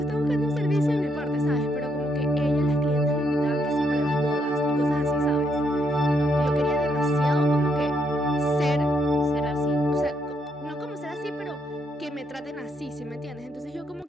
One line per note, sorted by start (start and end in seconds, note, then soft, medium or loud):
0.00 10.11 D2 medium
0.00 10.10 D3 medium
0.00 14.02 D4 medium
0.00 10.14 A4 medium
0.00 14.02 A4 medium
0.00 14.02 D5 medium
10.12 14.02 D2 medium
10.12 14.02 D3 medium